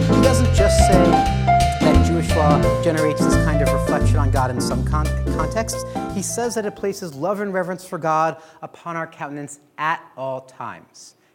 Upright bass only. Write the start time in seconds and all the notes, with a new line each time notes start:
Already playing: A1
0.23 F1
0.57 C2
0.91 A#1
1.26 C2
1.60 D2
1.95 E2
2.28 F2
2.41 E2
2.52 C2
2.63 A#1
3.32 A1
4.01 G1
4.36 B1
4.70 C2
5.39 A#1
6.09 A1
6.44 A1
6.78 G1
7.33 muted upright bass stroke
7.47 C2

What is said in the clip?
He doesn't just say, that Jewish law generates this kind of reflection on God in some con- contexts. He says that it places love and reverence for God upon our countenance at all times